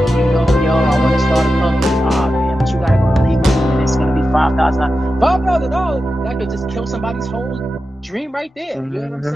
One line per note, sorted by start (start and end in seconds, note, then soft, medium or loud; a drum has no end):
0.00 0.50 G2 medium
0.00 0.44 G3 medium
0.00 0.50 A3 medium
0.00 0.44 B3 medium
0.00 0.50 B3 medium
0.00 0.44 D4 medium
0.00 0.49 D4 medium
0.00 0.44 F4 soft
0.00 0.45 F4 medium
0.00 0.49 F4 medium
0.00 0.50 G4 medium
0.00 0.13 A4 medium
0.00 0.44 A4 medium
0.00 0.49 B4 medium
0.07 0.45 B1 medium
0.07 closed hi-hat medium
0.46 2.84 C2 medium
0.46 1.80 C3 medium
0.46 3.40 G3 medium
0.46 1.44 G3 medium
0.46 3.41 C4 medium
0.46 1.44 C4 medium
0.46 3.41 E4 medium
0.46 1.44 E4 medium
0.46 0.56 F4 medium
0.46 0.55 A#4 soft
0.46 kick medium
0.46 closed hi-hat medium
0.51 2.32 E4 medium
0.51 2.32 G4 medium
0.51 1.48 G4 medium
0.51 2.36 C5 medium
0.51 3.44 C5 medium
0.92 closed hi-hat soft
1.36 snare soft
1.36 closed hi-hat medium
1.83 2.96 G3 medium
1.83 2.97 C4 medium
1.83 2.97 E4 medium
1.83 2.97 A4 medium
1.83 snare soft
1.83 clap medium
2.10 snare medium
2.34 2.59 A5 medium
2.60 2.86 G5 medium
2.60 mid tom medium
2.87 3.41 B1 medium
2.87 3.41 E5 medium
2.87 mid tom medium
3.16 floor tom medium
3.42 8.04 C2 medium
3.42 8.05 C2 medium
3.42 7.77 C3 medium
3.42 8.02 G3 medium
3.42 7.77 G3 medium
3.42 8.03 B3 medium
3.42 8.05 C4 medium
3.42 7.77 E4 medium
3.42 7.77 B4 medium
3.42 kick medium
3.42 clap medium
3.42 splash medium
3.47 8.07 E4 medium
3.47 8.08 G4 medium
3.47 snare medium